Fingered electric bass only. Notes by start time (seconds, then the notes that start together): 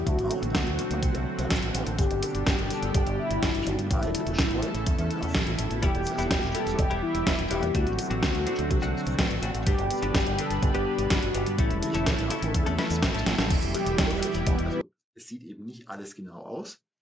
0.07 D2
0.18 A1
0.43 A1
0.55 D2
0.67 D2
0.91 D2
1.03 C2
1.15 C2
1.39 C2
1.51 A1
1.63 A1
1.75 A1
1.87 A1
1.99 G1
2.11 G1
2.35 G1
2.47 G1
2.59 G1
2.83 G1
2.95 G1
3.07 G1
3.31 G1
3.43 G1
3.55 G1
3.67 G1
3.79 G2
3.91 A1
4.03 E1
4.27 E1
4.39 A1
4.51 A1
4.75 A1
4.87 E2
4.99 E2
5.23 E2
5.35 A1
5.47 A1
5.59 A1
5.71 A1
5.83 E1
5.95 E1
6.19 E1
6.31 E1
6.43 E1
6.67 E1
6.79 E1
6.91 E1
7.15 E1
7.27 E1
7.39 E1
7.51 E1
7.63 E2
7.75 D2
7.87 A1
8.11 A1
8.23 D2
8.35 D2
8.59 D2
8.71 C2
8.83 C2
9.07 C2
9.19 A1
9.31 A1
9.43 A1
9.55 A1
9.67 G1
9.79 G1
10.03 G1
10.15 G1
10.27 G1
10.50 G1
10.63 G1
10.74 G1
10.99 G1
11.11 G1
11.23 G1
11.35 G1
11.47 G2
11.59 A1
11.71 E1
11.95 E1
12.07 A1
12.19 A1
12.42 A1
12.55 E2
12.66 E2
12.90 E2
13.03 A1
13.15 A1
13.27 A1
13.39 A1
13.51 E1
13.63 E1
13.87 E1
13.99 E1
14.11 E1
14.35 E1
14.47 E1
14.59 E1